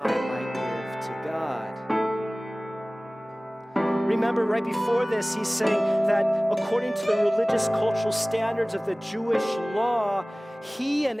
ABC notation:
X:1
M:4/4
L:1/8
Q:1/4=65
K:Em
V:1 name="Steel-string acoustic guitar"
c A3 z4 | z2 B2 e2 d e- | e3 z4 z |]
V:2 name="Grand piano"
[A,Ec]3 z [A,EA]3 z | [G,Ed]3 z [G,Ed]3 z | [A,Gc]3 z [A,Gc]3 z |]
V:3 name="Grand piano" clef=bass
[C,,C,]8 | [E,,E,]8 | [A,,,A,,]8 |]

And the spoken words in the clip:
I might live to God. Remember, right before this, he's saying that according to the religious cultural standards of the Jewish law, he and